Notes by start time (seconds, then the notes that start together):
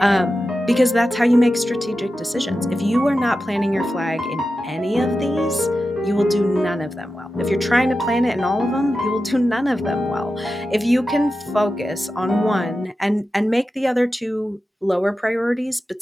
0.05 F#2 F#3
0.10 A#3 F5
0.15 C4
0.49 D#5
0.71 C5
1.10 A4
1.30 C#3 G#3 A#3 A#4
1.72 F#4
1.92 F4
2.13 D#4
2.34 C#4
2.48 G2
2.52 F3 A#3
2.60 C#4
2.94 C#6
3.17 C6
3.55 A5
3.72 C3 A#3 C#4
3.77 E4 A#5
4.19 C6
4.39 A#5
4.58 G#5
4.78 E5
4.94 F2 C3 G#3 A#3 D#4 G5
4.99 D#5
5.37 C#5
5.59 A#4
5.96 G4
6.16 C3 F3 C4 F4 G#4
6.56 D#4
7.33 F2 C3 G#3 A#3
7.38 D#4 A#4
7.78 G5
8.00 A#5
8.39 G5
8.58 C3 G3 C4 F4 G#5
8.95 B5
8.99 C6
9.75 F2 C3
9.80 G#3 A#3
9.85 D#4 A#4 D#5 G5
10.44 F5 G#5
11.07 G5 A#5
11.45 C3 G3 C4 F4
12.22 C3 F#3
12.29 A#3 D#4 D#5 F#5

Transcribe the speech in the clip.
um, because that's how you make strategic decisions. If you are not planting your flag in any of these, you will do none of them well. If you're trying to plan it in all of them, you will do none of them well. If you can focus on one and and make the other two lower priorities but